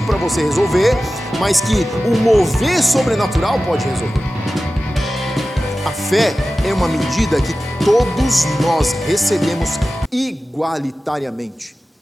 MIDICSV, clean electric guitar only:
0, 0, Header, 1, 2, 480
1, 0, Start_track
1, 0, Tempo, 403769
1, 141, Time_signature, 4, 2, 24, 8
1, 11953, End_track
2, 0, Start_track
2, 0, Title_t, "Clean electric guitar"
2, 0, Program_c, 0, 27
2, 867, Note_on_c, 0, 76, 83
2, 1097, Note_off_c, 0, 76, 0
2, 1109, Note_on_c, 0, 79, 92
2, 1571, Note_off_c, 0, 79, 0
2, 1587, Note_on_c, 0, 76, 82
2, 1817, Note_off_c, 0, 76, 0
2, 1832, Note_on_c, 0, 74, 86
2, 2060, Note_off_c, 0, 74, 0
2, 2078, Note_on_c, 0, 71, 93
2, 2281, Note_off_c, 0, 71, 0
2, 2295, Note_on_c, 0, 71, 83
2, 2531, Note_off_c, 0, 71, 0
2, 3033, Note_on_c, 0, 81, 85
2, 3261, Note_off_c, 0, 81, 0
2, 3271, Note_on_c, 0, 76, 77
2, 3733, Note_off_c, 0, 76, 0
2, 3745, Note_on_c, 0, 74, 90
2, 4202, Note_on_c, 0, 76, 88
2, 4210, Note_off_c, 0, 74, 0
2, 4424, Note_off_c, 0, 76, 0
2, 4429, Note_on_c, 0, 78, 98
2, 4679, Note_off_c, 0, 78, 0
2, 5893, Note_on_c, 0, 74, 107
2, 6122, Note_on_c, 0, 72, 88
2, 6146, Note_off_c, 0, 74, 0
2, 6602, Note_off_c, 0, 72, 0
2, 6606, Note_on_c, 0, 71, 80
2, 6862, Note_off_c, 0, 71, 0
2, 6863, Note_on_c, 0, 74, 91
2, 7584, Note_off_c, 0, 74, 0
2, 7589, Note_on_c, 0, 76, 98
2, 8978, Note_off_c, 0, 76, 0
2, 9730, Note_on_c, 0, 74, 99
2, 9983, Note_off_c, 0, 74, 0
2, 9988, Note_on_c, 0, 72, 85
2, 10463, Note_off_c, 0, 72, 0
2, 10468, Note_on_c, 0, 71, 85
2, 10712, Note_off_c, 0, 71, 0
2, 10716, Note_on_c, 0, 74, 92
2, 11427, Note_off_c, 0, 74, 0
2, 11432, Note_on_c, 0, 76, 100
2, 11953, Note_off_c, 0, 76, 0
2, 11953, End_track
0, 0, End_of_file